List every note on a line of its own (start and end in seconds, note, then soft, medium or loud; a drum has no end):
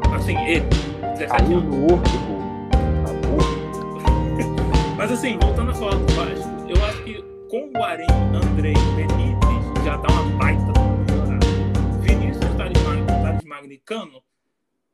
0.00 0.37 G2 medium
0.00 0.38 D3 medium
0.00 0.71 G3 medium
0.00 2.39 A#3 soft
0.00 0.70 D4 medium
0.00 0.38 A#4 medium
0.00 0.38 A#5 medium
0.04 0.34 G2 medium
0.04 0.38 G3 medium
0.04 0.38 A#3 medium
0.04 0.37 D4 medium
0.04 0.36 G4 medium
0.04 kick loud
0.04 floor tom loud
0.35 0.71 A#3 soft
0.35 0.72 D4 soft
0.35 0.71 G4 medium
0.35 1.72 A#4 medium
0.35 1.06 G5 loud
0.40 0.69 G3 soft
0.55 floor tom medium
0.71 1.05 G3 soft
0.71 1.05 A#3 soft
0.71 1.04 D4 medium
0.71 1.03 G4 soft
0.71 kick loud
0.71 snare loud
1.03 1.38 A#3 soft
1.03 1.39 D4 soft
1.03 1.38 G4 soft
1.03 1.35 F5 medium
1.07 1.38 G3 soft
1.36 1.72 G2 medium
1.36 1.72 D3 medium
1.36 2.59 G3 medium
1.36 1.73 G3 medium
1.36 1.73 A#3 medium
1.36 1.72 D4 medium
1.36 1.71 G4 medium
1.36 2.01 G5 medium
1.36 kick loud
1.36 floor tom medium
1.72 2.04 G3 soft
1.72 2.06 A#3 soft
1.72 2.06 D4 soft
1.72 2.06 G4 medium
1.72 2.75 A#4 medium
1.89 floor tom medium
2.04 2.39 G3 medium
2.04 2.40 A#3 medium
2.04 2.39 D4 medium
2.04 2.68 A5 medium
2.04 kick loud
2.04 snare loud
2.09 2.38 G4 medium
2.39 2.72 G3 soft
2.39 2.72 A#3 medium
2.39 2.73 D4 medium
2.39 2.73 G4 medium
2.71 3.03 D#2 medium
2.71 3.06 D#3 medium
2.71 3.07 G3 medium
2.71 3.07 A#3 medium
2.71 3.07 D#4 medium
2.71 3.05 G4 medium
2.71 3.39 C5 medium
2.71 3.41 G5 medium
2.71 kick medium
2.71 floor tom medium
2.71 shaker medium
3.06 3.39 A#3 soft
3.06 3.40 D#4 soft
3.06 3.40 G4 soft
3.06 shaker medium
3.23 floor tom medium
3.23 shaker soft
3.39 3.73 G3 soft
3.39 5.38 D#4 medium
3.39 4.06 A#4 medium
3.39 4.08 C6 medium
3.39 kick loud
3.39 snare loud
3.39 shaker medium
3.73 4.07 A#3 soft
3.73 4.08 D#4 soft
3.73 4.07 G4 soft
3.73 shaker medium
3.91 shaker soft
4.05 5.37 A#2 medium
4.05 4.41 D#3 medium
4.05 5.28 D#3 medium
4.05 4.41 G3 medium
4.05 4.41 A#3 medium
4.05 4.41 D#4 medium
4.05 4.73 C5 medium
4.05 4.69 A#5 medium
4.05 kick loud
4.05 floor tom medium
4.05 shaker medium
4.09 4.39 G4 medium
4.41 4.74 A#3 soft
4.41 4.75 D#4 soft
4.41 4.74 G4 medium
4.41 shaker medium
4.58 floor tom medium
4.58 shaker soft
4.72 5.08 G3 medium
4.72 5.08 A#3 medium
4.72 5.40 A#4 medium
4.72 5.36 A5 medium
4.72 kick loud
4.72 snare loud
4.72 shaker medium
4.76 5.08 D#4 medium
4.76 5.06 G4 medium
5.07 5.40 A#3 soft
5.07 5.41 D#4 medium
5.07 5.41 G4 medium
5.07 shaker medium
5.40 5.71 D#2 medium
5.40 5.74 D#3 medium
5.40 5.75 G3 medium
5.40 5.75 A#3 medium
5.40 5.75 D#4 medium
5.40 5.73 G4 medium
5.40 6.07 C5 medium
5.40 7.37 G5 medium
5.40 kick loud
5.40 floor tom loud
5.40 shaker medium
5.74 6.08 A#3 soft
5.74 6.09 D#4 soft
5.74 6.08 G4 medium
5.74 shaker loud
5.92 floor tom medium
5.92 shaker soft
6.07 6.41 G3 medium
6.07 6.42 A#3 medium
6.07 6.41 D#4 medium
6.07 6.39 G4 soft
6.07 6.74 A#4 medium
6.07 kick loud
6.07 snare loud
6.07 shaker medium
6.40 6.76 A#3 soft
6.40 6.75 D#4 medium
6.40 6.74 G4 medium
6.40 shaker medium
6.58 shaker soft
6.75 kick loud
6.75 crash medium
7.75 8.10 F5 medium
8.08 10.71 G1 medium
8.08 8.42 G2 medium
8.08 10.71 G2 medium
8.08 8.39 G2 loud
8.08 8.42 D3 medium
8.08 13.38 D3 medium
8.08 8.49 G3 medium
8.08 10.73 G3 medium
8.08 8.42 G3 medium
8.08 8.50 A#3 medium
8.08 13.40 A#3 medium
8.08 8.43 A#3 medium
8.08 8.50 D4 medium
8.08 8.42 D4 medium
8.08 8.41 G4 medium
8.08 8.50 A#4 medium
8.08 8.74 C5 medium
8.08 8.77 G5 medium
8.08 kick loud
8.08 floor tom medium
8.08 shaker medium
8.42 9.62 G2 medium
8.42 8.74 G3 soft
8.42 8.75 A#3 soft
8.42 8.76 D4 medium
8.42 8.75 G4 medium
8.42 floor tom medium
8.42 shaker medium
8.59 shaker soft
8.75 9.16 G3 medium
8.75 9.09 G3 soft
8.75 9.16 A#3 medium
8.75 9.09 A#3 medium
8.75 9.16 D4 medium
8.75 9.08 D4 medium
8.75 9.07 G4 medium
8.75 9.16 A#4 medium
8.75 9.41 A#4 medium
8.75 9.44 A#5 medium
8.75 kick loud
8.75 snare loud
8.75 floor tom medium
8.75 shaker medium
9.08 9.42 G3 soft
9.08 9.42 A#3 soft
9.08 9.42 D4 soft
9.08 9.42 G4 medium
9.08 floor tom medium
9.08 shaker medium
9.25 shaker soft
9.42 9.75 G2 medium
9.42 9.76 D3 medium
9.42 9.83 G3 medium
9.42 9.76 G3 medium
9.42 9.83 A#3 medium
9.42 9.75 A#3 medium
9.42 9.83 D4 medium
9.42 9.74 D4 medium
9.42 9.73 G4 medium
9.42 9.83 A#4 medium
9.42 10.07 D5 medium
9.42 10.05 C6 medium
9.42 kick loud
9.42 floor tom medium
9.42 shaker loud
9.75 10.06 G3 soft
9.75 10.08 A#3 soft
9.75 10.08 D4 soft
9.75 10.08 G4 medium
9.75 floor tom medium
9.75 shaker medium
9.92 shaker soft
10.08 10.39 G2 medium
10.08 10.42 G3 medium
10.08 10.50 G3 medium
10.08 10.50 A#3 medium
10.08 10.42 A#3 medium
10.08 10.50 D4 medium
10.08 10.41 D4 medium
10.08 10.40 G4 medium
10.08 10.74 A#4 medium
10.08 10.50 A#4 medium
10.08 10.77 A#5 medium
10.08 kick loud
10.08 snare loud
10.08 floor tom medium
10.08 shaker medium
10.26 shaker soft
10.41 10.72 G2 medium
10.41 10.74 G3 soft
10.41 10.75 A#3 medium
10.41 10.75 D4 medium
10.41 10.75 G4 medium
10.41 floor tom medium
10.41 shaker medium
10.59 shaker soft
10.74 13.38 G1 medium
10.74 11.08 G2 medium
10.74 13.37 G2 medium
10.74 11.05 G2 medium
10.74 11.09 D3 medium
10.74 13.39 F3 medium
10.74 11.16 G3 medium
10.74 11.09 G3 medium
10.74 11.16 A#3 medium
10.74 11.09 A#3 medium
10.74 11.16 D4 medium
10.74 11.08 D4 medium
10.74 11.06 G4 medium
10.74 11.16 A#4 medium
10.74 11.41 C5 medium
10.74 12.71 G5 medium
10.74 kick loud
10.74 floor tom medium
10.74 shaker medium
11.08 12.28 G2 medium
11.08 11.40 G3 soft
11.08 11.41 A#3 soft
11.08 11.42 D4 medium
11.08 11.42 G4 medium
11.08 floor tom medium
11.08 shaker medium
11.25 shaker soft
11.41 11.75 G3 soft
11.41 11.83 G3 medium
11.41 11.83 A#3 medium
11.41 11.76 A#3 medium
11.41 11.83 D4 medium
11.41 11.74 D4 medium
11.41 11.73 G4 medium
11.41 12.07 A#4 medium
11.41 11.83 A#4 medium
11.41 kick loud
11.41 snare loud
11.41 floor tom medium
11.41 shaker medium
11.74 12.08 G3 soft
11.74 12.08 A#3 medium
11.74 12.08 D4 medium
11.74 12.08 G4 medium
11.74 floor tom medium
11.74 shaker medium
11.92 shaker soft
12.08 12.42 G2 medium
12.08 12.42 D3 medium
12.08 12.49 G3 medium
12.08 12.42 G3 medium
12.08 12.49 A#3 medium
12.08 12.42 A#3 medium
12.08 12.49 D4 medium
12.08 12.41 D4 loud
12.08 12.40 G4 loud
12.08 12.49 A#4 loud
12.08 12.74 D5 medium
12.08 kick loud
12.08 floor tom medium
12.08 shaker medium
12.41 12.73 G3 medium
12.41 12.75 A#3 medium
12.41 12.75 D4 medium
12.41 12.75 G4 medium
12.41 floor tom medium
12.41 shaker medium
12.74 13.05 G2 medium
12.74 13.08 G3 medium
12.74 13.16 G3 medium
12.74 13.16 A#3 medium
12.74 13.09 A#3 medium
12.74 13.16 D4 medium
12.74 13.08 D4 medium
12.74 13.07 G4 medium
12.74 13.40 A#4 medium
12.74 13.16 C5 loud
12.74 kick loud
12.74 snare loud
12.74 floor tom medium
12.74 shaker medium
12.91 shaker soft
13.08 13.38 G2 medium
13.08 13.40 G3 soft
13.08 13.40 A#3 soft
13.08 13.40 D4 soft
13.08 13.40 G4 medium
13.08 13.40 F5 medium
13.08 floor tom medium
13.08 shaker medium
13.25 shaker soft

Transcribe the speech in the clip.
Assim, ele, 17 Caiu anos. no horto, gol. Tá morto. Mas assim, voltando a falar do Vasco, eu acho que com o Arém, Andrei, Benítez, já dá uma baita de uma melhorada. Vinícius Thales Ma- Thales Magno Cano